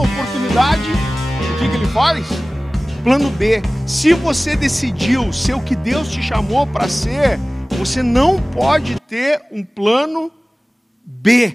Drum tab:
CC |----------------|x---------------|----------------|----------------|
HH |o-o-o-o-o-o-----|----o---o---o---|o---o---o---o---|o---o---o---o---|
SD |----o-------o---|----o----o--o---|----o-------o---|----o----o--o---|
T2 |--------------o-|----------------|----------------|----------------|
FT |---------------o|----------------|----------------|----------------|
BD |o-----o-o-------|o-------o-----o-|o-------o-----o-|o-------o-----o-|

CC |----------------|
HH |o---o---o---o---|
SD |----o-------o-oo|
T2 |----------------|
FT |----------------|
BD |o-------o-o-----|